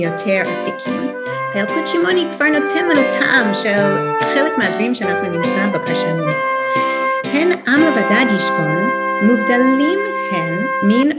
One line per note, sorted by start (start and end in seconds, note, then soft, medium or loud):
0.03 0.35 G2 medium
0.03 0.37 G4 medium
0.37 0.46 B4 medium
0.44 0.67 G3 medium
0.44 0.67 B3 medium
0.44 0.68 D4 medium
0.44 0.68 F4 medium
0.44 0.53 C5 medium
0.53 0.60 B4 medium
0.63 0.89 C5 medium
0.85 1.08 G3 medium
0.85 1.08 B3 soft
0.85 1.09 D4 medium
0.85 1.09 F4 soft
0.90 1.11 D5 medium
1.14 1.31 B4 medium
1.26 1.59 C3 medium
1.30 2.09 C5 medium
1.68 1.92 G3 medium
1.68 1.92 C4 soft
1.68 1.92 E4 soft
1.68 1.92 G4 medium
2.10 2.33 G3 medium
2.10 2.33 C4 soft
2.10 2.34 E4 medium
2.10 2.34 G4 medium
2.46 2.54 A4 medium
2.53 2.85 G2 medium
2.53 2.87 G4 loud
2.87 2.96 B4 loud
2.95 3.18 G3 medium
2.95 3.18 B3 medium
2.95 3.18 D4 medium
2.95 3.19 F4 medium
2.95 3.29 C5 loud
3.29 3.38 B4 medium
3.37 3.59 G3 medium
3.37 3.60 B3 medium
3.37 3.60 D4 medium
3.37 3.60 F4 medium
3.37 3.71 A4 medium
3.71 3.80 G4 medium
3.77 4.09 D3 medium
3.82 4.59 A4 loud
4.20 4.42 A3 medium
4.20 4.43 C4 medium
4.20 4.43 D4 medium
4.20 4.43 F#4 medium
4.61 4.83 A3 medium
4.61 4.84 C4 medium
4.61 4.84 D4 medium
4.61 4.84 F#4 medium
5.03 5.34 G2 medium
5.03 5.35 G4 loud
5.34 5.43 B4 medium
5.41 5.66 G3 medium
5.41 5.66 B3 medium
5.41 5.67 D4 medium
5.41 5.67 F4 medium
5.41 5.76 C5 loud
5.72 5.81 B4 medium
5.82 6.19 B4 medium
5.86 6.10 G3 medium
5.86 6.10 B3 soft
5.86 6.10 D4 medium
5.86 6.10 F4 medium
6.18 6.30 D5 medium
6.27 7.20 C5 loud
6.31 6.66 C3 medium
6.75 7.02 G3 medium
6.75 7.02 C4 medium
6.75 7.02 E4 medium
6.75 7.02 G4 medium
7.24 7.53 G3 medium
7.24 7.53 C4 medium
7.24 7.53 E4 medium
7.24 7.53 G4 medium
7.76 11.03 G3 medium
7.76 11.03 C4 medium
7.76 11.03 E4 medium
7.76 11.03 C5 loud
7.81 11.03 G4 medium